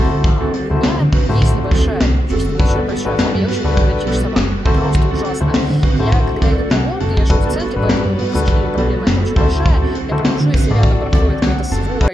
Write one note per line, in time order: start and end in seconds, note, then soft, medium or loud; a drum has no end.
0.00 0.46 D2 loud
0.00 2.57 D3 medium
0.00 0.10 C4 medium
0.00 2.57 C4 medium
0.00 0.54 E4 medium
0.00 0.11 F#4 medium
0.00 0.54 F#4 medium
0.00 11.97 F#4 medium
0.00 0.54 A4 medium
0.00 0.54 C5 loud
0.11 0.22 C4 medium
0.11 0.21 F#4 medium
0.11 0.21 A4 medium
0.24 kick loud
0.24 closed hi-hat medium
0.41 0.52 C4 medium
0.41 0.53 F#4 medium
0.41 0.53 A4 medium
0.53 0.66 C4 medium
0.53 0.66 F#4 medium
0.53 0.67 A4 medium
0.53 closed hi-hat medium
0.70 0.79 D2 medium
0.70 0.96 E4 medium
0.70 0.96 F#4 medium
0.70 0.96 A4 medium
0.70 0.96 C5 medium
0.83 0.90 D3 soft
0.83 muted clean electric guitar stroke soft
0.83 snare loud
0.83 clap medium
0.83 closed hi-hat medium
0.99 1.09 D3 medium
0.99 muted clean electric guitar stroke soft
1.12 1.28 C4 medium
1.12 1.28 F#4 medium
1.12 1.28 B4 medium
1.12 kick medium
1.12 open hi-hat medium
1.29 1.49 A2 medium
1.29 1.81 E4 medium
1.29 1.81 F#4 medium
1.29 1.81 A4 medium
1.29 1.81 C5 medium
1.29 muted clean electric guitar stroke soft
1.42 muted clean electric guitar stroke soft
1.42 kick medium
1.42 closed hi-hat medium
1.58 muted clean electric guitar stroke soft
1.71 1.92 D2 loud
1.71 1.87 C4 medium
1.71 1.87 F#4 loud
1.71 1.86 A4 loud
1.71 kick medium
1.71 closed hi-hat medium
1.88 1.98 C4 medium
1.88 1.98 F#4 medium
1.88 1.97 A4 medium
2.00 2.21 C2 loud
2.00 snare loud
2.00 clap loud
2.00 closed hi-hat medium
2.17 muted clean electric guitar stroke soft
2.30 2.50 F#1 loud
2.30 2.46 C4 medium
2.30 2.46 F#4 medium
2.30 2.45 A4 medium
2.30 open hi-hat medium
2.46 2.57 C4 medium
2.46 2.57 F#4 medium
2.46 2.56 A4 medium
2.59 2.91 G1 loud
2.59 4.64 G3 medium
2.59 2.80 D4 medium
2.59 2.81 F#4 medium
2.59 4.63 A4 medium
2.59 2.81 A4 medium
2.59 4.64 B4 medium
2.59 2.81 B4 medium
2.59 muted clean electric guitar stroke soft
2.59 kick loud
2.59 closed hi-hat medium
2.75 2.87 B3 medium
2.75 2.88 F#4 medium
2.75 2.88 A4 medium
2.89 3.01 B3 medium
2.89 3.01 F#4 medium
2.89 3.02 A4 medium
2.89 closed hi-hat medium
3.05 3.15 A1 medium
3.05 3.31 D4 medium
3.05 3.31 F#4 medium
3.05 3.31 A4 medium
3.05 3.32 B4 medium
3.05 muted clean electric guitar stroke soft
3.18 3.25 G2 medium
3.18 muted clean electric guitar stroke soft
3.18 snare loud
3.18 clap medium
3.18 closed hi-hat loud
3.35 3.44 G2 loud
3.35 muted clean electric guitar stroke soft
3.47 3.63 B3 medium
3.47 3.64 F#4 medium
3.47 3.64 B4 loud
3.47 open hi-hat loud
3.64 3.84 D2 medium
3.64 4.16 D4 medium
3.64 4.16 F#4 medium
3.64 4.16 A4 medium
3.64 4.17 B4 medium
3.64 muted clean electric guitar stroke soft
3.77 muted clean electric guitar stroke soft
3.77 kick loud
3.77 closed hi-hat loud
3.93 muted clean electric guitar stroke soft
4.06 4.27 B1 medium
4.06 4.22 B3 medium
4.06 4.22 F#4 loud
4.06 4.21 A4 loud
4.06 closed hi-hat medium
4.23 4.33 B3 medium
4.23 4.33 F#4 medium
4.23 4.33 A4 medium
4.36 4.56 F#1 loud
4.36 muted clean electric guitar stroke soft
4.36 snare loud
4.36 clap medium
4.36 closed hi-hat medium
4.52 muted clean electric guitar stroke soft
4.65 5.17 D2 loud
4.65 7.27 D3 medium
4.65 4.81 C4 medium
4.65 7.28 C4 medium
4.65 5.24 E4 medium
4.65 4.81 F#4 medium
4.65 5.24 F#4 medium
4.65 5.25 A4 medium
4.65 4.80 A4 loud
4.65 5.25 C5 loud
4.65 kick medium
4.65 open hi-hat medium
4.81 4.92 C4 medium
4.81 4.92 F#4 medium
4.81 4.91 A4 medium
4.94 muted clean electric guitar stroke soft
4.94 kick loud
4.94 closed hi-hat loud
5.11 5.23 C4 medium
5.11 5.23 F#4 medium
5.11 5.24 A4 medium
5.24 5.36 C4 medium
5.24 5.37 F#4 medium
5.24 5.37 A4 medium
5.24 closed hi-hat medium
5.40 5.50 D2 loud
5.40 5.66 E4 medium
5.40 5.67 F#4 medium
5.40 5.67 A4 medium
5.40 5.67 C5 medium
5.40 muted clean electric guitar stroke soft
5.54 5.60 D3 medium
5.54 snare loud
5.54 clap medium
5.54 closed hi-hat medium
5.70 5.79 D3 medium
5.70 muted clean electric guitar stroke soft
5.82 5.98 C4 medium
5.82 5.99 F#4 medium
5.82 5.99 B4 medium
5.82 kick medium
5.82 open hi-hat medium
5.99 6.20 A2 medium
5.99 6.51 E4 medium
5.99 6.51 F#4 medium
5.99 6.51 A4 medium
5.99 6.52 C5 loud
5.99 muted clean electric guitar stroke soft
6.12 muted clean electric guitar stroke soft
6.12 kick medium
6.12 closed hi-hat medium
6.29 muted clean electric guitar stroke soft
6.41 6.62 D2 medium
6.41 6.57 C4 medium
6.41 6.58 F#4 loud
6.41 6.57 A4 loud
6.41 6.69 D5 medium
6.41 kick loud
6.41 closed hi-hat medium
6.58 6.69 C4 medium
6.58 6.68 F#4 medium
6.58 6.68 A4 medium
6.71 6.91 C2 medium
6.71 6.99 F#5 medium
6.71 snare loud
6.71 clap loud
6.71 closed hi-hat medium
6.88 muted clean electric guitar stroke medium
7.00 7.21 F#1 loud
7.00 7.16 C4 medium
7.00 7.17 F#4 medium
7.00 7.16 A4 medium
7.00 7.28 A5 medium
7.00 closed hi-hat medium
7.17 7.27 C4 medium
7.17 7.27 F#4 medium
7.17 7.27 A4 medium
7.17 kick medium
7.29 7.61 G1 loud
7.29 9.34 G3 medium
7.29 7.51 D4 medium
7.29 7.51 F#4 medium
7.29 7.51 A4 medium
7.29 9.34 A4 medium
7.29 7.51 B4 medium
7.29 9.34 B4 medium
7.29 muted clean electric guitar stroke soft
7.29 kick loud
7.29 closed hi-hat medium
7.46 7.58 B3 medium
7.46 7.59 F#4 medium
7.46 7.59 A4 loud
7.59 7.72 B3 medium
7.59 7.72 F#4 medium
7.59 7.72 A4 medium
7.59 closed hi-hat medium
7.76 7.85 A1 medium
7.76 8.02 D4 medium
7.76 8.02 F#4 medium
7.76 8.02 A4 medium
7.76 8.02 B4 medium
7.89 7.96 G2 soft
7.89 muted clean electric guitar stroke soft
7.89 snare loud
7.89 clap medium
7.89 closed hi-hat medium
8.05 8.14 G2 medium
8.05 muted clean electric guitar stroke soft
8.18 8.34 B3 medium
8.18 8.34 F#4 medium
8.18 8.34 B4 medium
8.18 open hi-hat medium
8.35 8.55 D2 loud
8.35 8.87 D4 medium
8.35 8.87 F#4 medium
8.35 8.87 A4 medium
8.35 8.87 B4 medium
8.35 muted clean electric guitar stroke soft
8.48 muted clean electric guitar stroke soft
8.48 kick medium
8.48 closed hi-hat medium
8.64 muted clean electric guitar stroke soft
8.77 8.97 B1 medium
8.77 8.93 B3 loud
8.77 8.93 F#4 medium
8.77 8.92 A4 medium
8.77 closed hi-hat medium
8.94 9.04 B3 soft
8.94 9.04 F#4 medium
8.94 9.03 A4 medium
9.07 9.27 F#1 loud
9.07 muted clean electric guitar stroke soft
9.07 snare loud
9.07 clap medium
9.07 closed hi-hat medium
9.23 9.36 B3 medium
9.23 9.36 F#4 medium
9.23 9.35 A4 medium
9.36 9.88 D2 medium
9.36 11.99 D3 medium
9.36 9.48 C4 medium
9.36 11.98 C4 medium
9.36 9.95 E4 medium
9.36 9.95 F#4 medium
9.36 9.49 F#4 medium
9.36 9.95 A4 medium
9.36 9.49 A4 medium
9.36 9.95 C5 loud
9.36 kick medium
9.36 open hi-hat medium
9.66 muted clean electric guitar stroke soft
9.66 kick loud
9.66 closed hi-hat loud
9.82 9.94 C4 medium
9.82 9.95 F#4 medium
9.82 9.94 A4 medium
9.95 10.07 C4 medium
9.95 10.08 F#4 medium
9.95 10.08 A4 medium
9.95 closed hi-hat medium
10.11 10.20 D2 medium
10.11 10.37 E4 medium
10.11 10.37 F#4 medium
10.11 10.38 A4 medium
10.11 10.38 C5 medium
10.24 10.31 D3 soft
10.24 snare loud
10.24 clap medium
10.24 closed hi-hat loud
10.41 10.50 D3 medium
10.41 muted clean electric guitar stroke soft
10.54 10.69 C4 medium
10.54 10.70 F#4 medium
10.54 10.70 B4 medium
10.54 kick loud
10.54 open hi-hat loud
10.70 10.90 A2 medium
10.70 11.22 E4 medium
10.70 11.22 F#4 medium
10.70 11.22 A4 medium
10.70 11.12 D5 medium
10.70 muted clean electric guitar stroke soft
10.83 muted clean electric guitar stroke soft
10.83 kick loud
10.83 closed hi-hat medium
11.00 muted clean electric guitar stroke medium
11.12 11.33 D2 medium
11.12 11.28 C4 loud
11.12 11.29 F#4 medium
11.12 11.28 A4 loud
11.12 11.40 D5 medium
11.12 kick loud
11.12 closed hi-hat medium
11.29 11.39 C4 medium
11.29 11.39 F#4 medium
11.29 11.39 A4 medium
11.42 11.62 C2 medium
11.42 11.70 F#5 medium
11.42 snare loud
11.42 clap medium
11.42 closed hi-hat medium
11.59 muted clean electric guitar stroke medium
11.71 11.91 F#1 medium
11.71 11.87 C4 medium
11.71 11.87 F#4 medium
11.71 11.87 A4 medium
11.71 11.99 A5 medium
11.71 open hi-hat medium
11.88 11.98 C4 medium
11.88 11.98 F#4 medium
11.88 11.97 A4 medium
12.01 12.08 G1 loud
12.01 12.08 G3 medium
12.01 12.08 D4 medium
12.01 12.08 F#4 medium
12.01 12.08 A4 medium
12.01 12.08 B4 medium
12.01 12.08 F#5 medium
12.01 kick loud
12.01 closed hi-hat medium